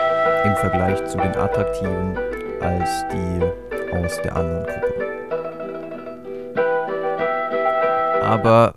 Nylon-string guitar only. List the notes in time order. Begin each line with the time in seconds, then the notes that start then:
Already playing: E3 B3 E4 G4
0.24 E3
0.88 B3 E4 G4
1.51 E3
1.83 B3 E4 G4
2.14 B2
2.45 B3 E4 G4
2.77 E3
3.08 B3 E4 G4
3.39 B2
3.71 B3 E4 G4
4.03 E3
4.35 B3 E4 G4
4.65 B2
4.97 B3 E4 G4
5.30 E3
5.62 B3 E4 G4
5.93 B2
6.24 B3 E4 G4
6.56 E3
6.86 B3 E4 G4
7.18 B2
7.50 B3 E4 G4
7.82 E3
8.13 B3 E4 G4
8.46 B2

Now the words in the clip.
im Vergleich zu den attraktiven als die aus der anderen Gruppe. Aber